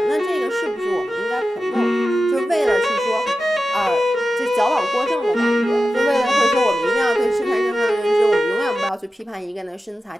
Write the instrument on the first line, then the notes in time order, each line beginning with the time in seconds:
viola
Already playing: G#4
0.19 F#4
0.50 A#4
0.66 G#4
0.78 F#4
1.10 A#4
1.41 G#4
1.59 F#4
1.73 A#3 F#4
2.04 F4
2.37 F#4
2.52 G#4
2.67 A#4
2.83 C#5
2.97 B4
3.26 C#5
3.41 D#5
3.56 C#5
3.86 B4
4.16 A#4
4.46 B4
4.77 C#5
5.07 B4
5.23 G#4
5.36 A#3 A#4
5.65 G#4
5.96 A#4
6.12 B4
6.26 C#5
6.55 B4
6.85 A#4
7.15 G#4
7.44 F#4
7.74 A#4
7.89 G#4
8.03 G#4
8.32 A#4
8.62 B4
8.78 C#5